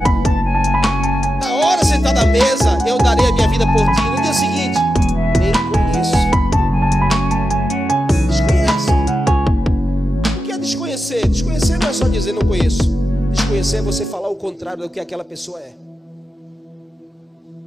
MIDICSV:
0, 0, Header, 1, 7, 480
1, 0, Start_track
1, 0, Key_signature, 3, "minor"
1, 0, Tempo, 392157
1, 66, Time_signature, 4, 2, 24, 8
1, 17293, End_track
2, 0, Start_track
2, 0, Title_t, "Grand piano"
2, 0, Program_c, 0, 0
2, 61, Note_on_c, 0, 83, 102
2, 287, Note_off_c, 0, 83, 0
2, 311, Note_on_c, 0, 81, 87
2, 647, Note_off_c, 0, 81, 0
2, 666, Note_on_c, 0, 81, 80
2, 890, Note_off_c, 0, 81, 0
2, 904, Note_on_c, 0, 83, 79
2, 1017, Note_off_c, 0, 83, 0
2, 1023, Note_on_c, 0, 85, 91
2, 1248, Note_off_c, 0, 85, 0
2, 1265, Note_on_c, 0, 81, 77
2, 1489, Note_off_c, 0, 81, 0
2, 1506, Note_on_c, 0, 80, 80
2, 1730, Note_off_c, 0, 80, 0
2, 1981, Note_on_c, 0, 80, 99
2, 2894, Note_off_c, 0, 80, 0
2, 2945, Note_on_c, 0, 83, 84
2, 3169, Note_off_c, 0, 83, 0
2, 3189, Note_on_c, 0, 80, 81
2, 3412, Note_off_c, 0, 80, 0
2, 3427, Note_on_c, 0, 78, 72
2, 3651, Note_off_c, 0, 78, 0
2, 3662, Note_on_c, 0, 80, 89
2, 3888, Note_off_c, 0, 80, 0
2, 3902, Note_on_c, 0, 83, 106
2, 4128, Note_off_c, 0, 83, 0
2, 4149, Note_on_c, 0, 81, 75
2, 4486, Note_off_c, 0, 81, 0
2, 4506, Note_on_c, 0, 81, 79
2, 4730, Note_off_c, 0, 81, 0
2, 4743, Note_on_c, 0, 83, 83
2, 4857, Note_off_c, 0, 83, 0
2, 4867, Note_on_c, 0, 85, 90
2, 5090, Note_off_c, 0, 85, 0
2, 5104, Note_on_c, 0, 81, 80
2, 5329, Note_off_c, 0, 81, 0
2, 5339, Note_on_c, 0, 80, 87
2, 5566, Note_off_c, 0, 80, 0
2, 5820, Note_on_c, 0, 80, 103
2, 6734, Note_off_c, 0, 80, 0
2, 6790, Note_on_c, 0, 83, 92
2, 7012, Note_off_c, 0, 83, 0
2, 7026, Note_on_c, 0, 80, 89
2, 7250, Note_off_c, 0, 80, 0
2, 7272, Note_on_c, 0, 78, 80
2, 7493, Note_off_c, 0, 78, 0
2, 7507, Note_on_c, 0, 80, 85
2, 7731, Note_off_c, 0, 80, 0
2, 7741, Note_on_c, 0, 83, 105
2, 7967, Note_off_c, 0, 83, 0
2, 7991, Note_on_c, 0, 81, 83
2, 8327, Note_off_c, 0, 81, 0
2, 8346, Note_on_c, 0, 81, 82
2, 8570, Note_off_c, 0, 81, 0
2, 8583, Note_on_c, 0, 83, 78
2, 8696, Note_off_c, 0, 83, 0
2, 8703, Note_on_c, 0, 85, 91
2, 8928, Note_off_c, 0, 85, 0
2, 8945, Note_on_c, 0, 81, 74
2, 9169, Note_off_c, 0, 81, 0
2, 9186, Note_on_c, 0, 80, 82
2, 9410, Note_off_c, 0, 80, 0
2, 9661, Note_on_c, 0, 80, 102
2, 10575, Note_off_c, 0, 80, 0
2, 10626, Note_on_c, 0, 83, 84
2, 10850, Note_off_c, 0, 83, 0
2, 10870, Note_on_c, 0, 80, 78
2, 11092, Note_off_c, 0, 80, 0
2, 11108, Note_on_c, 0, 78, 75
2, 11331, Note_off_c, 0, 78, 0
2, 11342, Note_on_c, 0, 80, 87
2, 11568, Note_off_c, 0, 80, 0
2, 17293, End_track
3, 0, Start_track
3, 0, Title_t, "Flute"
3, 0, Program_c, 1, 73
3, 306, Note_on_c, 1, 81, 87
3, 534, Note_off_c, 1, 81, 0
3, 546, Note_on_c, 1, 80, 85
3, 1697, Note_off_c, 1, 80, 0
3, 1746, Note_on_c, 1, 78, 73
3, 1974, Note_off_c, 1, 78, 0
3, 2226, Note_on_c, 1, 80, 83
3, 2454, Note_off_c, 1, 80, 0
3, 2466, Note_on_c, 1, 76, 82
3, 2917, Note_off_c, 1, 76, 0
3, 4145, Note_on_c, 1, 81, 85
3, 4373, Note_off_c, 1, 81, 0
3, 4385, Note_on_c, 1, 80, 85
3, 5537, Note_off_c, 1, 80, 0
3, 5585, Note_on_c, 1, 78, 88
3, 5813, Note_off_c, 1, 78, 0
3, 6065, Note_on_c, 1, 80, 76
3, 6293, Note_off_c, 1, 80, 0
3, 6306, Note_on_c, 1, 76, 84
3, 6757, Note_off_c, 1, 76, 0
3, 7505, Note_on_c, 1, 78, 82
3, 7734, Note_off_c, 1, 78, 0
3, 7986, Note_on_c, 1, 81, 85
3, 8214, Note_off_c, 1, 81, 0
3, 8226, Note_on_c, 1, 80, 82
3, 9377, Note_off_c, 1, 80, 0
3, 9426, Note_on_c, 1, 78, 74
3, 9654, Note_off_c, 1, 78, 0
3, 9906, Note_on_c, 1, 80, 85
3, 10134, Note_off_c, 1, 80, 0
3, 10146, Note_on_c, 1, 76, 79
3, 10597, Note_off_c, 1, 76, 0
3, 17293, End_track
4, 0, Start_track
4, 0, Title_t, "Ambient pad"
4, 0, Program_c, 2, 92
4, 66, Note_on_c, 2, 57, 90
4, 66, Note_on_c, 2, 61, 81
4, 66, Note_on_c, 2, 66, 82
4, 66, Note_on_c, 2, 73, 95
4, 1967, Note_off_c, 2, 57, 0
4, 1967, Note_off_c, 2, 61, 0
4, 1967, Note_off_c, 2, 66, 0
4, 1986, Note_on_c, 2, 56, 85
4, 1986, Note_on_c, 2, 61, 82
4, 1986, Note_on_c, 2, 64, 80
4, 3887, Note_off_c, 2, 56, 0
4, 3887, Note_off_c, 2, 64, 0
4, 3907, Note_on_c, 2, 57, 84
4, 3907, Note_on_c, 2, 66, 78
4, 5777, Note_off_c, 2, 73, 0
4, 5787, Note_off_c, 2, 61, 0
4, 5807, Note_off_c, 2, 57, 0
4, 5807, Note_off_c, 2, 66, 0
4, 5826, Note_on_c, 2, 56, 87
4, 5826, Note_on_c, 2, 59, 80
4, 5826, Note_on_c, 2, 64, 81
4, 5826, Note_on_c, 2, 71, 94
4, 7726, Note_off_c, 2, 64, 0
4, 7726, Note_off_c, 2, 71, 0
4, 7727, Note_off_c, 2, 56, 0
4, 7727, Note_off_c, 2, 59, 0
4, 7745, Note_on_c, 2, 57, 87
4, 7745, Note_on_c, 2, 73, 97
4, 7746, Note_on_c, 2, 61, 79
4, 7746, Note_on_c, 2, 66, 82
4, 9646, Note_off_c, 2, 57, 0
4, 9646, Note_off_c, 2, 66, 0
4, 9647, Note_off_c, 2, 61, 0
4, 9665, Note_on_c, 2, 56, 86
4, 9665, Note_on_c, 2, 61, 78
4, 9665, Note_on_c, 2, 64, 80
4, 11547, Note_off_c, 2, 73, 0
4, 11566, Note_off_c, 2, 56, 0
4, 11566, Note_off_c, 2, 61, 0
4, 11566, Note_off_c, 2, 64, 0
4, 11586, Note_on_c, 2, 57, 87
4, 11586, Note_on_c, 2, 61, 81
4, 11586, Note_on_c, 2, 66, 77
4, 11586, Note_on_c, 2, 73, 94
4, 13487, Note_off_c, 2, 57, 0
4, 13487, Note_off_c, 2, 61, 0
4, 13487, Note_off_c, 2, 66, 0
4, 13487, Note_off_c, 2, 73, 0
4, 13506, Note_on_c, 2, 56, 85
4, 13506, Note_on_c, 2, 59, 77
4, 13506, Note_on_c, 2, 64, 77
4, 13506, Note_on_c, 2, 71, 95
4, 15407, Note_off_c, 2, 56, 0
4, 15407, Note_off_c, 2, 59, 0
4, 15407, Note_off_c, 2, 64, 0
4, 15407, Note_off_c, 2, 71, 0
4, 15426, Note_on_c, 2, 57, 86
4, 15426, Note_on_c, 2, 61, 78
4, 15426, Note_on_c, 2, 66, 82
4, 15426, Note_on_c, 2, 73, 95
4, 17293, Note_off_c, 2, 57, 0
4, 17293, Note_off_c, 2, 61, 0
4, 17293, Note_off_c, 2, 66, 0
4, 17293, Note_off_c, 2, 73, 0
4, 17293, End_track
5, 0, Start_track
5, 0, Title_t, "Clean electric guitar"
5, 0, Program_c, 3, 27
5, 3904, Note_on_c, 3, 42, 94
5, 4146, Note_on_c, 3, 49, 90
5, 4371, Note_off_c, 3, 42, 0
5, 4385, Note_on_c, 3, 42, 87
5, 4625, Note_on_c, 3, 54, 85
5, 4852, Note_off_c, 3, 42, 0
5, 4866, Note_on_c, 3, 42, 82
5, 5106, Note_on_c, 3, 57, 92
5, 5332, Note_off_c, 3, 42, 0
5, 5346, Note_off_c, 3, 49, 0
5, 5346, Note_on_c, 3, 42, 88
5, 5587, Note_on_c, 3, 61, 86
5, 5819, Note_off_c, 3, 42, 0
5, 5824, Note_on_c, 3, 40, 95
5, 5825, Note_off_c, 3, 54, 0
5, 5826, Note_off_c, 3, 57, 0
5, 5826, Note_off_c, 3, 61, 0
5, 6066, Note_on_c, 3, 47, 82
5, 6291, Note_off_c, 3, 40, 0
5, 6306, Note_on_c, 3, 40, 87
5, 6545, Note_on_c, 3, 52, 78
5, 6772, Note_off_c, 3, 40, 0
5, 6786, Note_on_c, 3, 40, 97
5, 7024, Note_on_c, 3, 56, 92
5, 7252, Note_off_c, 3, 40, 0
5, 7266, Note_off_c, 3, 47, 0
5, 7266, Note_on_c, 3, 40, 84
5, 7506, Note_on_c, 3, 59, 89
5, 7740, Note_off_c, 3, 40, 0
5, 7745, Note_off_c, 3, 52, 0
5, 7745, Note_off_c, 3, 56, 0
5, 7745, Note_on_c, 3, 42, 93
5, 7746, Note_off_c, 3, 59, 0
5, 7986, Note_on_c, 3, 49, 78
5, 8210, Note_off_c, 3, 42, 0
5, 8225, Note_on_c, 3, 42, 86
5, 8465, Note_on_c, 3, 54, 84
5, 8689, Note_off_c, 3, 42, 0
5, 8704, Note_on_c, 3, 42, 89
5, 8946, Note_on_c, 3, 57, 93
5, 9172, Note_off_c, 3, 42, 0
5, 9186, Note_off_c, 3, 49, 0
5, 9186, Note_on_c, 3, 42, 74
5, 9427, Note_on_c, 3, 61, 90
5, 9665, Note_off_c, 3, 54, 0
5, 9665, Note_on_c, 3, 49, 96
5, 9666, Note_off_c, 3, 42, 0
5, 9666, Note_off_c, 3, 57, 0
5, 9666, Note_off_c, 3, 61, 0
5, 9905, Note_on_c, 3, 52, 82
5, 10130, Note_off_c, 3, 49, 0
5, 10145, Note_on_c, 3, 49, 85
5, 10385, Note_on_c, 3, 56, 82
5, 10612, Note_off_c, 3, 49, 0
5, 10626, Note_on_c, 3, 49, 86
5, 10864, Note_on_c, 3, 61, 91
5, 11091, Note_off_c, 3, 49, 0
5, 11105, Note_off_c, 3, 52, 0
5, 11105, Note_on_c, 3, 49, 89
5, 11346, Note_on_c, 3, 73, 98
5, 11585, Note_off_c, 3, 61, 0
5, 11586, Note_off_c, 3, 49, 0
5, 11586, Note_off_c, 3, 56, 0
5, 11586, Note_off_c, 3, 73, 0
5, 17293, End_track
6, 0, Start_track
6, 0, Title_t, "808-style bass"
6, 0, Program_c, 4, 38
6, 66, Note_on_c, 4, 30, 114
6, 296, Note_off_c, 4, 30, 0
6, 305, Note_on_c, 4, 30, 104
6, 1697, Note_off_c, 4, 30, 0
6, 2225, Note_on_c, 4, 35, 102
6, 2686, Note_off_c, 4, 35, 0
6, 2707, Note_on_c, 4, 37, 105
6, 2937, Note_off_c, 4, 37, 0
6, 3185, Note_on_c, 4, 37, 107
6, 3416, Note_off_c, 4, 37, 0
6, 3665, Note_on_c, 4, 37, 110
6, 3896, Note_off_c, 4, 37, 0
6, 3906, Note_on_c, 4, 30, 108
6, 4136, Note_off_c, 4, 30, 0
6, 4145, Note_on_c, 4, 30, 107
6, 4746, Note_on_c, 4, 33, 96
6, 4764, Note_off_c, 4, 30, 0
6, 4974, Note_off_c, 4, 33, 0
6, 6065, Note_on_c, 4, 28, 104
6, 6526, Note_off_c, 4, 28, 0
6, 6546, Note_on_c, 4, 28, 105
6, 6776, Note_off_c, 4, 28, 0
6, 7024, Note_on_c, 4, 28, 105
6, 7256, Note_off_c, 4, 28, 0
6, 7505, Note_on_c, 4, 28, 106
6, 7736, Note_off_c, 4, 28, 0
6, 7746, Note_on_c, 4, 30, 108
6, 7976, Note_off_c, 4, 30, 0
6, 7985, Note_on_c, 4, 30, 101
6, 9377, Note_off_c, 4, 30, 0
6, 9905, Note_on_c, 4, 35, 101
6, 10366, Note_off_c, 4, 35, 0
6, 10387, Note_on_c, 4, 37, 107
6, 10617, Note_off_c, 4, 37, 0
6, 10865, Note_on_c, 4, 37, 105
6, 11096, Note_off_c, 4, 37, 0
6, 11345, Note_on_c, 4, 37, 108
6, 11576, Note_off_c, 4, 37, 0
6, 11586, Note_on_c, 4, 30, 113
6, 11816, Note_off_c, 4, 30, 0
6, 11825, Note_on_c, 4, 30, 104
6, 12425, Note_on_c, 4, 33, 99
6, 12444, Note_off_c, 4, 30, 0
6, 12654, Note_off_c, 4, 33, 0
6, 13745, Note_on_c, 4, 28, 105
6, 14206, Note_off_c, 4, 28, 0
6, 14227, Note_on_c, 4, 28, 103
6, 14457, Note_off_c, 4, 28, 0
6, 14705, Note_on_c, 4, 28, 109
6, 14936, Note_off_c, 4, 28, 0
6, 15185, Note_on_c, 4, 28, 106
6, 15416, Note_off_c, 4, 28, 0
6, 15426, Note_on_c, 4, 30, 109
6, 15656, Note_off_c, 4, 30, 0
6, 15665, Note_on_c, 4, 30, 103
6, 17057, Note_off_c, 4, 30, 0
6, 17293, End_track
7, 0, Start_track
7, 0, Title_t, "Drums"
7, 65, Note_on_c, 9, 42, 84
7, 66, Note_on_c, 9, 36, 127
7, 188, Note_off_c, 9, 36, 0
7, 188, Note_off_c, 9, 42, 0
7, 305, Note_on_c, 9, 36, 112
7, 306, Note_on_c, 9, 42, 83
7, 428, Note_off_c, 9, 36, 0
7, 429, Note_off_c, 9, 42, 0
7, 787, Note_on_c, 9, 42, 85
7, 909, Note_off_c, 9, 42, 0
7, 1026, Note_on_c, 9, 38, 120
7, 1026, Note_on_c, 9, 42, 85
7, 1029, Note_on_c, 9, 39, 98
7, 1148, Note_off_c, 9, 38, 0
7, 1149, Note_off_c, 9, 42, 0
7, 1151, Note_off_c, 9, 39, 0
7, 1267, Note_on_c, 9, 42, 64
7, 1389, Note_off_c, 9, 42, 0
7, 1506, Note_on_c, 9, 42, 72
7, 1628, Note_off_c, 9, 42, 0
7, 1747, Note_on_c, 9, 42, 92
7, 1869, Note_off_c, 9, 42, 0
7, 1986, Note_on_c, 9, 42, 84
7, 2108, Note_off_c, 9, 42, 0
7, 2225, Note_on_c, 9, 36, 108
7, 2226, Note_on_c, 9, 46, 91
7, 2348, Note_off_c, 9, 36, 0
7, 2349, Note_off_c, 9, 46, 0
7, 2707, Note_on_c, 9, 36, 94
7, 2707, Note_on_c, 9, 42, 83
7, 2829, Note_off_c, 9, 36, 0
7, 2829, Note_off_c, 9, 42, 0
7, 2946, Note_on_c, 9, 38, 117
7, 2946, Note_on_c, 9, 42, 82
7, 2949, Note_on_c, 9, 39, 96
7, 3068, Note_off_c, 9, 38, 0
7, 3069, Note_off_c, 9, 42, 0
7, 3072, Note_off_c, 9, 39, 0
7, 3185, Note_on_c, 9, 36, 90
7, 3187, Note_on_c, 9, 42, 71
7, 3307, Note_off_c, 9, 36, 0
7, 3309, Note_off_c, 9, 42, 0
7, 3426, Note_on_c, 9, 42, 71
7, 3548, Note_off_c, 9, 42, 0
7, 3665, Note_on_c, 9, 36, 95
7, 3666, Note_on_c, 9, 42, 81
7, 3788, Note_off_c, 9, 36, 0
7, 3789, Note_off_c, 9, 42, 0
7, 3906, Note_on_c, 9, 36, 127
7, 3906, Note_on_c, 9, 42, 81
7, 4028, Note_off_c, 9, 36, 0
7, 4028, Note_off_c, 9, 42, 0
7, 4145, Note_on_c, 9, 36, 110
7, 4146, Note_on_c, 9, 42, 86
7, 4268, Note_off_c, 9, 36, 0
7, 4269, Note_off_c, 9, 42, 0
7, 4626, Note_on_c, 9, 42, 85
7, 4749, Note_off_c, 9, 42, 0
7, 4865, Note_on_c, 9, 38, 121
7, 4866, Note_on_c, 9, 42, 85
7, 4869, Note_on_c, 9, 39, 97
7, 4988, Note_off_c, 9, 38, 0
7, 4989, Note_off_c, 9, 42, 0
7, 4991, Note_off_c, 9, 39, 0
7, 5106, Note_on_c, 9, 42, 65
7, 5229, Note_off_c, 9, 42, 0
7, 5345, Note_on_c, 9, 42, 71
7, 5468, Note_off_c, 9, 42, 0
7, 5586, Note_on_c, 9, 42, 87
7, 5708, Note_off_c, 9, 42, 0
7, 5825, Note_on_c, 9, 42, 83
7, 5948, Note_off_c, 9, 42, 0
7, 6065, Note_on_c, 9, 36, 111
7, 6065, Note_on_c, 9, 42, 70
7, 6145, Note_off_c, 9, 42, 0
7, 6145, Note_on_c, 9, 42, 71
7, 6187, Note_off_c, 9, 36, 0
7, 6225, Note_off_c, 9, 42, 0
7, 6225, Note_on_c, 9, 42, 68
7, 6348, Note_off_c, 9, 42, 0
7, 6546, Note_on_c, 9, 36, 95
7, 6546, Note_on_c, 9, 42, 86
7, 6669, Note_off_c, 9, 36, 0
7, 6669, Note_off_c, 9, 42, 0
7, 6785, Note_on_c, 9, 38, 121
7, 6786, Note_on_c, 9, 42, 82
7, 6789, Note_on_c, 9, 39, 96
7, 6908, Note_off_c, 9, 38, 0
7, 6908, Note_off_c, 9, 42, 0
7, 6911, Note_off_c, 9, 39, 0
7, 7024, Note_on_c, 9, 36, 95
7, 7026, Note_on_c, 9, 42, 67
7, 7147, Note_off_c, 9, 36, 0
7, 7149, Note_off_c, 9, 42, 0
7, 7266, Note_on_c, 9, 42, 71
7, 7388, Note_off_c, 9, 42, 0
7, 7505, Note_on_c, 9, 36, 101
7, 7506, Note_on_c, 9, 42, 82
7, 7627, Note_off_c, 9, 36, 0
7, 7629, Note_off_c, 9, 42, 0
7, 7746, Note_on_c, 9, 36, 126
7, 7746, Note_on_c, 9, 42, 83
7, 7868, Note_off_c, 9, 36, 0
7, 7868, Note_off_c, 9, 42, 0
7, 7985, Note_on_c, 9, 36, 108
7, 7986, Note_on_c, 9, 42, 84
7, 8108, Note_off_c, 9, 36, 0
7, 8109, Note_off_c, 9, 42, 0
7, 8467, Note_on_c, 9, 42, 85
7, 8589, Note_off_c, 9, 42, 0
7, 8706, Note_on_c, 9, 38, 123
7, 8706, Note_on_c, 9, 42, 84
7, 8709, Note_on_c, 9, 39, 98
7, 8828, Note_off_c, 9, 38, 0
7, 8829, Note_off_c, 9, 42, 0
7, 8831, Note_off_c, 9, 39, 0
7, 8946, Note_on_c, 9, 42, 64
7, 9069, Note_off_c, 9, 42, 0
7, 9186, Note_on_c, 9, 42, 71
7, 9308, Note_off_c, 9, 42, 0
7, 9426, Note_on_c, 9, 42, 91
7, 9549, Note_off_c, 9, 42, 0
7, 9666, Note_on_c, 9, 42, 83
7, 9788, Note_off_c, 9, 42, 0
7, 9905, Note_on_c, 9, 36, 113
7, 9906, Note_on_c, 9, 46, 91
7, 10028, Note_off_c, 9, 36, 0
7, 10029, Note_off_c, 9, 46, 0
7, 10386, Note_on_c, 9, 36, 98
7, 10386, Note_on_c, 9, 42, 86
7, 10509, Note_off_c, 9, 36, 0
7, 10509, Note_off_c, 9, 42, 0
7, 10625, Note_on_c, 9, 38, 124
7, 10626, Note_on_c, 9, 42, 85
7, 10629, Note_on_c, 9, 39, 97
7, 10748, Note_off_c, 9, 38, 0
7, 10748, Note_off_c, 9, 42, 0
7, 10751, Note_off_c, 9, 39, 0
7, 10864, Note_on_c, 9, 36, 96
7, 10866, Note_on_c, 9, 42, 69
7, 10987, Note_off_c, 9, 36, 0
7, 10989, Note_off_c, 9, 42, 0
7, 11105, Note_on_c, 9, 42, 69
7, 11228, Note_off_c, 9, 42, 0
7, 11345, Note_on_c, 9, 36, 101
7, 11346, Note_on_c, 9, 42, 82
7, 11467, Note_off_c, 9, 36, 0
7, 11468, Note_off_c, 9, 42, 0
7, 11586, Note_on_c, 9, 36, 123
7, 11708, Note_off_c, 9, 36, 0
7, 11825, Note_on_c, 9, 36, 106
7, 11948, Note_off_c, 9, 36, 0
7, 12546, Note_on_c, 9, 38, 115
7, 12549, Note_on_c, 9, 39, 89
7, 12668, Note_off_c, 9, 38, 0
7, 12671, Note_off_c, 9, 39, 0
7, 13745, Note_on_c, 9, 36, 111
7, 13868, Note_off_c, 9, 36, 0
7, 14227, Note_on_c, 9, 36, 93
7, 14349, Note_off_c, 9, 36, 0
7, 14465, Note_on_c, 9, 38, 114
7, 14469, Note_on_c, 9, 39, 97
7, 14588, Note_off_c, 9, 38, 0
7, 14591, Note_off_c, 9, 39, 0
7, 14705, Note_on_c, 9, 36, 92
7, 14827, Note_off_c, 9, 36, 0
7, 15185, Note_on_c, 9, 36, 95
7, 15308, Note_off_c, 9, 36, 0
7, 15426, Note_on_c, 9, 36, 125
7, 15548, Note_off_c, 9, 36, 0
7, 15665, Note_on_c, 9, 36, 106
7, 15788, Note_off_c, 9, 36, 0
7, 16385, Note_on_c, 9, 38, 117
7, 16389, Note_on_c, 9, 39, 93
7, 16508, Note_off_c, 9, 38, 0
7, 16511, Note_off_c, 9, 39, 0
7, 17293, End_track
0, 0, End_of_file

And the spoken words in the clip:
Na hora sentada à mesa, eu darei a minha vida por ti. No dia seguinte, nem conheço. Desconhece. O que é desconhecer? Desconhecer não é só dizer não conheço. Desconhecer é você falar o contrário do que aquela pessoa é.